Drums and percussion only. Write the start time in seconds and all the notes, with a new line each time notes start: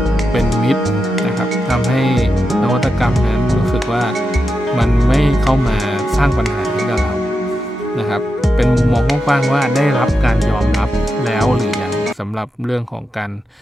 0.06 shaker
0.19 finger snap, shaker
0.39 shaker
0.52 closed hi-hat, shaker
0.86 shaker
1.04 closed hi-hat, shaker
1.18 finger snap, closed hi-hat, shaker
1.37 closed hi-hat
1.51 claves, shaker
1.69 closed hi-hat, udu, claves, shaker
1.84 closed hi-hat, shaker
2.17 kick, udu, shaker
2.37 shaker
2.50 closed hi-hat, shaker
2.70 shaker
2.83 finger snap, kick, shaker
3.02 shaker
3.16 kick, closed hi-hat, shaker
3.49 shaker
3.68 kick, closed hi-hat, shaker
3.82 finger snap, closed hi-hat, shaker
4.01 closed hi-hat
4.15 claves, shaker
4.34 closed hi-hat, udu, claves, shaker
4.48 closed hi-hat, shaker
4.81 kick, shaker
5.00 shaker
5.14 closed hi-hat, shaker
5.33 shaker
5.47 finger snap, shaker
5.66 shaker
5.80 closed hi-hat, shaker
5.99 closed hi-hat, shaker
6.14 shaker
6.32 kick, closed hi-hat, udu, shaker
6.46 finger snap, closed hi-hat, shaker
6.65 closed hi-hat
6.79 claves, shaker
6.97 closed hi-hat, udu, claves, shaker
8.44 kick, closed hi-hat, shaker
8.62 closed hi-hat
8.77 shaker
8.96 kick, closed hi-hat, shaker
9.10 finger snap, closed hi-hat, shaker
9.29 closed hi-hat
9.43 claves, shaker
9.62 closed hi-hat, claves, shaker
9.76 closed hi-hat, shaker
10.08 kick, shaker
10.28 shaker
10.42 closed hi-hat, shaker
10.61 shaker
10.74 finger snap, shaker
10.94 shaker
11.07 closed hi-hat, shaker
11.26 closed hi-hat
11.41 shaker
11.60 closed hi-hat, shaker
11.73 finger snap, closed hi-hat, shaker
11.92 closed hi-hat
12.06 claves, shaker